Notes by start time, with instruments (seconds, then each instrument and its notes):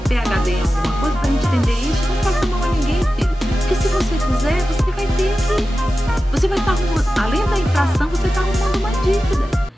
0.05 808-style bass F#1, supersaw synth A#3 D#4 F#4 C#5 F#5, kick, closed hi-hat
0.25 muted trumpet G#4, snare, closed hi-hat
0.35 808-style bass F#1, supersaw synth A#3 D#4 F#4 C#5 A#5, muted trumpet G#4
0.45 closed hi-hat
0.65 808-style bass F#1, supersaw synth A#3 D#4 F#4 C#5 F#5, kick, open hi-hat
0.75 muted trumpet G#4
0.84 808-style bass F#1, supersaw synth A#3 D#4 F#4 C#5 F#5, snare, closed hi-hat
1.04 closed hi-hat
1.15 muted trumpet F4
1.24 808-style bass F#1, supersaw synth A#3 D#4 F#4 C#5 D#5, closed hi-hat
1.43 808-style bass F#2, supersaw synth A#3 D#4 F#4 C#5 F#5, muted trumpet F4, closed hi-hat
1.63 808-style bass F1, supersaw synth C4 F4 G#4 D#5 F5, muted trumpet C5, kick, closed hi-hat, crash
1.83 closed hi-hat
1.93 808-style bass F1, supersaw synth C4 F4 G#4 D#5 G#5
2.03 closed hi-hat
2.22 808-style bass F1, supersaw synth C4 F4 G#4 D#5 F5, open hi-hat
2.33 muted trumpet D#5
2.42 808-style bass F1, supersaw synth C4 F4 G#4 D#5 F5, snare, closed hi-hat
2.62 muted trumpet C5, closed hi-hat
2.72 808-style bass F1, supersaw synth C4 F4 G#4 D#5 F5
2.82 closed hi-hat
2.92 808-style bass F1, supersaw synth C4 F4 G#4 D#5 G5
3.02 muted trumpet D#5, kick, closed hi-hat
3.21 808-style bass F1, supersaw synth C4 F4 G#4 D#5 F5, muted trumpet F5, kick, closed hi-hat
3.41 snare, closed hi-hat
3.51 808-style bass F1, supersaw synth C4 F4 G#4 D#5 G#5
3.61 closed hi-hat
3.80 808-style bass F1, supersaw synth C4 F4 G#4 D#5 F5, open hi-hat
3.91 muted trumpet D#5
4.00 808-style bass F1, supersaw synth C4 F4 G#4 D#5 F5, snare, closed hi-hat
4.20 muted trumpet D#5, closed hi-hat
4.30 808-style bass F1, supersaw synth C4 F4 G#4 D#5 F5, muted trumpet D#5
4.40 closed hi-hat
4.50 808-style bass F1, supersaw synth C4 F4 G#4 D#5 G5
4.60 closed hi-hat
4.79 808-style bass F1, supersaw synth C4 F4 G#4 D#5 F5, muted trumpet C5, kick, closed hi-hat
4.99 closed hi-hat
5.09 808-style bass F1, supersaw synth C4 F4 G#4 D#5 G#5
5.19 closed hi-hat
5.38 808-style bass F1, supersaw synth C4 F4 G#4 D#5 F5, open hi-hat
5.48 muted trumpet D#5
5.58 808-style bass F1, supersaw synth C4 F4 G#4 D#5 F5, snare, closed hi-hat
5.78 muted trumpet C5, closed hi-hat
5.88 808-style bass F1, supersaw synth C4 F4 G#4 D#5 F5
5.98 closed hi-hat
6.07 808-style bass F1, supersaw synth C4 F4 G#4 D#5 G5, muted trumpet A#4
6.17 kick, closed hi-hat
6.37 808-style bass F1, supersaw synth C4 F4 G#4 D#5 F5, kick, closed hi-hat
6.57 muted trumpet G#4, snare, closed hi-hat
6.67 808-style bass F1, supersaw synth C4 F4 G#4 D#5 G#5, muted trumpet G#4
6.77 closed hi-hat
6.96 808-style bass F1, supersaw synth C4 F4 G#4 D#5 F5, kick, open hi-hat
7.07 muted trumpet G#4
7.16 808-style bass F1, supersaw synth C4 F4 G#4 D#5 F5, snare, closed hi-hat
7.36 closed hi-hat
7.46 808-style bass F1, supersaw synth C4 F4 G#4 D#5 F5, muted trumpet F4
7.56 closed hi-hat
7.65 808-style bass F2, supersaw synth C4 F4 G#4 D#5 G5
7.75 muted trumpet F4, closed hi-hat
7.95 808-style bass G1, supersaw synth A#3 F4 G4 D5 F5, muted trumpet C5, kick, closed hi-hat
8.15 closed hi-hat
8.25 808-style bass G1, supersaw synth A#3 F4 G4 D5 A#5
8.35 closed hi-hat
8.54 808-style bass G1, supersaw synth A#3 F4 G4 D5 F5, open hi-hat
8.65 muted trumpet D5
8.74 808-style bass G1, supersaw synth A#3 F4 G4 D5 F5, snare, closed hi-hat
8.93 muted trumpet C5, closed hi-hat
9.04 808-style bass G1, supersaw synth A#3 F4 G4 D5 F5
9.13 closed hi-hat
9.23 808-style bass G1, supersaw synth A#3 F4 G4 D5 G5
9.33 muted trumpet D5, kick, closed hi-hat
9.53 808-style bass G1, supersaw synth A#3 F4 G4 D5 F5, muted trumpet F5, kick, closed hi-hat